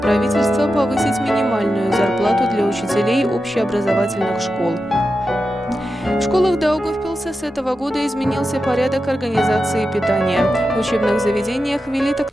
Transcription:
<<
  \new Staff \with { instrumentName = "Grand piano" } { \time 6/8 \key fis \minor \tempo 4. = 60 << { d''8 e''4 fis''8 e''4 | fis''8 g''4 cis''4 d''8 | e''8 fis''4 gis''8 fis''4 | eis''4 gis'4. a'8~ |
a'8 cis''4 fis''4 e''16 cis''16 | d''16 e''16 d''16 cis''16 b'4. cis''8 | } \\ { <gis' b'>8 <gis' b'>4 r8 <a' cis''>4 | <ais' cis''>8 r4 fis'4 r8 | r8 <a' cis''>4 r8 <b' d''>4 | <gis' cis''>4. r4. |
<fis, cis a cis'>4. <fis, cis a cis'>4. | <b,, d b d'>2. | } >> }
  \new Staff \with { instrumentName = "Grand piano" } { \time 6/8 \key fis \minor gis,8 b8 <d' e'>8 a,8 a8 <cis' e'>8 | ais,8 fis8 <cis' e'>8 b,8 b8 <b d'>8 | a,8 fis8 cis'8 b,,8 fis8 <b d'>8 | <cis, cis gis cis'>2. |
r2. | r2. | }
>>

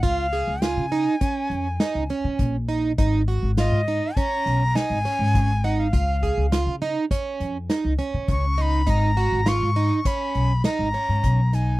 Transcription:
<<
  \new Staff \with { instrumentName = "Flute" } { \time 5/4 \key gis \dorian \tempo 4 = 102 eis''4 gis''2. r4 | r4 dis''4 ais''4 gis''4. fis''16 eis''16~ | eis''4~ eis''16 r2 r8. cis'''8 b''8 | ais''4 cis'''4 b''4 ais''4. gis''8 | }
  \new Staff \with { instrumentName = "Twelve-string acoustic guitar" } { \time 5/4 \key gis \dorian eis'8 gis'8 eis'8 dis'8 cis'4 dis'8 cis'4 dis'8 | dis'8 fis'8 eis'8 dis'8 cis'4 dis'8 cis'4 dis'8 | eis'8 gis'8 eis'8 dis'8 cis'4 dis'8 cis'4 dis'8 | dis'8 fis'8 eis'8 dis'8 cis'4 dis'8 cis'4 dis'8 | }
  \new Staff \with { instrumentName = "Upright bass" } { \clef bass \time 5/4 \key gis \dorian cis,8. cis,8 cis8 r8. eis,8 r16 cis,16 r16 cis16 ais,,4 | gis,,8. gis,,8 gis,8 r8. b,,8 r16 gis,,16 r16 gis,16 gis,,4 | cis,8. cis,8 cis8 r8. eis,8 r16 cis,16 r16 cis16 cis,4 | gis,,8. gis,,8 gis,8 r8. b,,8 r16 gis,,16 r16 gis,16 b,,4 | }
  \new DrumStaff \with { instrumentName = "Drums" } \drummode { \time 5/4 <hh bd>8 <hh sn>8 <hh sn>8 hh8 <hh bd>8 hh8 <hh sn>8 hh8 <hh bd>8 hh8 | <hh bd>8 hh8 <hh sn>8 hh8 <hh bd>8 hh8 <hh sn>8 hh8 <hh bd>8 hh8 | <hh bd>8 <hh bd>8 <hh sn>8 hh8 <hh bd>8 hh8 <hh sn>8 hh8 <hh bd>8 hh8 | <hh bd>8 hh8 <hh sn>8 hh8 <hh bd>8 hh8 <hh sn>8 hh8 <hh bd>8 <hh sn>8 | }
>>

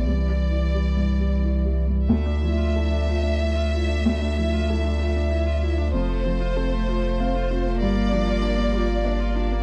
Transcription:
<<
  \new Staff \with { instrumentName = "Violin section" } { \time 3/4 \key d \minor \tempo 4 = 95 d''2~ d''8 r8 | e''2.~ | e''2. | c''2. |
d''2. | }
  \new Staff \with { instrumentName = "Harmonium" } { \time 3/4 \key d \minor << { <g d''>2. | <f d''>2.~ | <f d''>2. | <a c''>2. |
<bes d''>2. | } \\ { e'2. | e''2.~ | e''2. | f'2.~ |
f'2. | } >> }
  \new Staff \with { instrumentName = "Felt piano" } { \time 3/4 \key d \minor \tuplet 3/2 { c,8 g8 e'8 g8 g,8 g8 e'8 g8 g,8 } | d,8 f8 a'8 f'8 e''8 f'8 | d,8 f8 a'8 f'8 e''8 f'8 | f,8 f8 a'8 f'8 f''8 f'8 |
g,8 f8 bes'8 f'8 d''8 f'8 | }
  \new Staff \with { instrumentName = "Viola" } { \time 3/4 \key d \minor r2. | a16 d'16 e'16 f'16 e'16 d'16 a16 d'16 e'16 f'16 e'16 d'16 | a16 d'16 e'16 f'16 e'16 d'16 a16 d'16 e'16 f'16 e'16 d'16 | f16 a16 c'16 f'16 c'16 a16 f16 a16 c'16 f'16 c'16 a16 |
g16 bes16 d'16 f'16 d'16 bes16 g16 bes16 d'16 f'16 d'16 bes16 | }
  \new Staff \with { instrumentName = "Cello" } { \time 3/4 \key d \minor e2~ e8 r8 | a2.~ | a2. | a2. |
bes2. | }
  \new Staff \with { instrumentName = "Sub bass" } { \clef bass \time 3/4 \key d \minor c,2. | d,2.~ | d,2. | f,,2. |
g,,2. | }
>>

